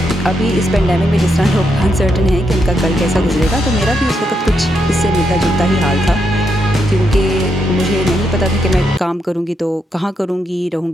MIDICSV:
0, 0, Header, 1, 5, 480
1, 0, Start_track
1, 0, Key_signature, 4, "minor"
1, 0, Tempo, 665188
1, 548, Time_signature, 4, 2, 24, 8
1, 6476, End_track
2, 0, Start_track
2, 0, Title_t, "Lead electric guitar"
2, 0, Program_c, 0, 29
2, 2754, Note_on_c, 0, 73, 88
2, 2942, Note_off_c, 0, 73, 0
2, 2950, Note_on_c, 0, 68, 95
2, 3223, Note_off_c, 0, 68, 0
2, 3233, Note_on_c, 0, 66, 99
2, 3422, Note_off_c, 0, 66, 0
2, 3428, Note_on_c, 0, 68, 82
2, 3892, Note_off_c, 0, 68, 0
2, 3905, Note_on_c, 0, 68, 95
2, 4836, Note_off_c, 0, 68, 0
2, 6311, Note_on_c, 0, 83, 112
2, 6464, Note_off_c, 0, 83, 0
2, 6476, End_track
3, 0, Start_track
3, 0, Title_t, "Distorted electric guitar"
3, 0, Program_c, 1, 30
3, 65, Note_on_c, 1, 42, 104
3, 540, Note_off_c, 1, 42, 0
3, 545, Note_on_c, 1, 40, 111
3, 1020, Note_off_c, 1, 40, 0
3, 1026, Note_on_c, 1, 37, 108
3, 1302, Note_off_c, 1, 37, 0
3, 1311, Note_on_c, 1, 47, 105
3, 1981, Note_off_c, 1, 47, 0
3, 1989, Note_on_c, 1, 42, 102
3, 2462, Note_off_c, 1, 42, 0
3, 2465, Note_on_c, 1, 37, 105
3, 2740, Note_off_c, 1, 37, 0
3, 2752, Note_on_c, 1, 37, 81
3, 2908, Note_off_c, 1, 37, 0
3, 3229, Note_on_c, 1, 40, 109
3, 3898, Note_off_c, 1, 40, 0
3, 3901, Note_on_c, 1, 42, 110
3, 4377, Note_off_c, 1, 42, 0
3, 4380, Note_on_c, 1, 44, 105
3, 5138, Note_off_c, 1, 44, 0
3, 5142, Note_on_c, 1, 42, 106
3, 5816, Note_off_c, 1, 42, 0
3, 5821, Note_on_c, 1, 40, 115
3, 6298, Note_off_c, 1, 40, 0
3, 6301, Note_on_c, 1, 37, 118
3, 6476, Note_off_c, 1, 37, 0
3, 6476, End_track
4, 0, Start_track
4, 0, Title_t, "Fingered electric bass"
4, 0, Program_c, 2, 33
4, 71, Note_on_c, 2, 30, 101
4, 520, Note_off_c, 2, 30, 0
4, 550, Note_on_c, 2, 28, 105
4, 1000, Note_off_c, 2, 28, 0
4, 1030, Note_on_c, 2, 25, 96
4, 1292, Note_off_c, 2, 25, 0
4, 1306, Note_on_c, 2, 35, 96
4, 1955, Note_off_c, 2, 35, 0
4, 1994, Note_on_c, 2, 30, 94
4, 2441, Note_off_c, 2, 30, 0
4, 2471, Note_on_c, 2, 25, 105
4, 2732, Note_off_c, 2, 25, 0
4, 2749, Note_on_c, 2, 25, 84
4, 2932, Note_off_c, 2, 25, 0
4, 3231, Note_on_c, 2, 28, 95
4, 3877, Note_off_c, 2, 28, 0
4, 3899, Note_on_c, 2, 30, 92
4, 4353, Note_off_c, 2, 30, 0
4, 4384, Note_on_c, 2, 32, 110
4, 5119, Note_off_c, 2, 32, 0
4, 5144, Note_on_c, 2, 30, 103
4, 5794, Note_off_c, 2, 30, 0
4, 5824, Note_on_c, 2, 28, 98
4, 6276, Note_off_c, 2, 28, 0
4, 6300, Note_on_c, 2, 25, 107
4, 6476, Note_off_c, 2, 25, 0
4, 6476, End_track
5, 0, Start_track
5, 0, Title_t, "Drums"
5, 68, Note_on_c, 9, 51, 106
5, 77, Note_on_c, 9, 38, 116
5, 141, Note_off_c, 9, 51, 0
5, 149, Note_off_c, 9, 38, 0
5, 356, Note_on_c, 9, 51, 71
5, 428, Note_off_c, 9, 51, 0
5, 550, Note_on_c, 9, 36, 71
5, 622, Note_off_c, 9, 36, 0
5, 848, Note_on_c, 9, 38, 71
5, 920, Note_off_c, 9, 38, 0
5, 1040, Note_on_c, 9, 38, 73
5, 1112, Note_off_c, 9, 38, 0
5, 1312, Note_on_c, 9, 47, 88
5, 1384, Note_off_c, 9, 47, 0
5, 1507, Note_on_c, 9, 45, 87
5, 1579, Note_off_c, 9, 45, 0
5, 1649, Note_on_c, 9, 36, 84
5, 1722, Note_off_c, 9, 36, 0
5, 1803, Note_on_c, 9, 38, 106
5, 1876, Note_off_c, 9, 38, 0
5, 1891, Note_on_c, 9, 36, 77
5, 1963, Note_off_c, 9, 36, 0
5, 2000, Note_on_c, 9, 38, 103
5, 2072, Note_off_c, 9, 38, 0
5, 2140, Note_on_c, 9, 38, 90
5, 2212, Note_off_c, 9, 38, 0
5, 2277, Note_on_c, 9, 43, 110
5, 2349, Note_off_c, 9, 43, 0
5, 2383, Note_on_c, 9, 38, 92
5, 2455, Note_off_c, 9, 38, 0
5, 2470, Note_on_c, 9, 36, 112
5, 2475, Note_on_c, 9, 49, 127
5, 2542, Note_off_c, 9, 36, 0
5, 2547, Note_off_c, 9, 49, 0
5, 2758, Note_on_c, 9, 51, 88
5, 2830, Note_off_c, 9, 51, 0
5, 2952, Note_on_c, 9, 51, 102
5, 2961, Note_on_c, 9, 38, 111
5, 3024, Note_off_c, 9, 51, 0
5, 3033, Note_off_c, 9, 38, 0
5, 3232, Note_on_c, 9, 36, 112
5, 3237, Note_on_c, 9, 51, 79
5, 3304, Note_off_c, 9, 36, 0
5, 3309, Note_off_c, 9, 51, 0
5, 3344, Note_on_c, 9, 38, 32
5, 3416, Note_off_c, 9, 38, 0
5, 3430, Note_on_c, 9, 51, 107
5, 3502, Note_off_c, 9, 51, 0
5, 3712, Note_on_c, 9, 51, 85
5, 3784, Note_off_c, 9, 51, 0
5, 3907, Note_on_c, 9, 51, 104
5, 3916, Note_on_c, 9, 38, 118
5, 3979, Note_off_c, 9, 51, 0
5, 3988, Note_off_c, 9, 38, 0
5, 4194, Note_on_c, 9, 51, 80
5, 4266, Note_off_c, 9, 51, 0
5, 4384, Note_on_c, 9, 36, 115
5, 4386, Note_on_c, 9, 51, 103
5, 4456, Note_off_c, 9, 36, 0
5, 4458, Note_off_c, 9, 51, 0
5, 4669, Note_on_c, 9, 51, 81
5, 4741, Note_off_c, 9, 51, 0
5, 4863, Note_on_c, 9, 51, 97
5, 4871, Note_on_c, 9, 38, 100
5, 4935, Note_off_c, 9, 51, 0
5, 4943, Note_off_c, 9, 38, 0
5, 5145, Note_on_c, 9, 36, 107
5, 5147, Note_on_c, 9, 51, 87
5, 5217, Note_off_c, 9, 36, 0
5, 5220, Note_off_c, 9, 51, 0
5, 5255, Note_on_c, 9, 38, 34
5, 5327, Note_off_c, 9, 38, 0
5, 5339, Note_on_c, 9, 51, 107
5, 5411, Note_off_c, 9, 51, 0
5, 5627, Note_on_c, 9, 51, 87
5, 5699, Note_off_c, 9, 51, 0
5, 5819, Note_on_c, 9, 51, 114
5, 5828, Note_on_c, 9, 38, 124
5, 5891, Note_off_c, 9, 51, 0
5, 5900, Note_off_c, 9, 38, 0
5, 6102, Note_on_c, 9, 51, 93
5, 6175, Note_off_c, 9, 51, 0
5, 6294, Note_on_c, 9, 51, 115
5, 6299, Note_on_c, 9, 36, 114
5, 6366, Note_off_c, 9, 51, 0
5, 6372, Note_off_c, 9, 36, 0
5, 6476, End_track
0, 0, End_of_file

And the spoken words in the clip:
ابھی اس پینڈیمک میں جس طرح لوگ انسرٹن ہیں کہ ان کا کل کیسا گزرے گا، تو میرا بھی اس وقت کچھ اس سے ملتا جلتا ہی حال تھا۔ کیونکہ مجھے نہیں پتہ تھا کہ میں کام کروں گی تو کہاں کروں گی، رہوں